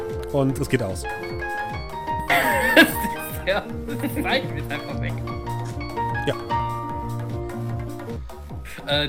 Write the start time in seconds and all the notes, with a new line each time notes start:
Already playing: F3 C4 A4
0.15 F3
0.49 F4
0.67 F3
1.02 A4 G#5
1.21 F3 C#6
1.41 G#5
1.54 F4 G#5
1.73 D#3 G4 C#6
1.92 A#5
2.07 D#4 A#5
2.28 D#3 C#6
2.44 A#5
2.60 A#3 A#5
2.80 D#3 C#6
2.95 A#5
3.14 D#4 G5 D#6
3.33 D#3
3.64 A#3
3.87 A#2 A#4
4.19 F4
4.39 A#2
4.71 D4
4.75 C#6
4.92 A#2
5.24 F4 C#6
5.43 A#2 A#5
5.77 D4 C#6
5.95 A#2 A#4 A#5
6.15 G#5
6.29 F4
6.33 C#6
6.48 A#2 D5 A#5
6.82 D4
7.01 A#2
7.34 F4
7.53 A#2
7.87 D4
8.06 A#2 A#4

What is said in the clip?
und es geht aus. das ist ja. Das Zeichen ist einfach weg. Ja. Äh,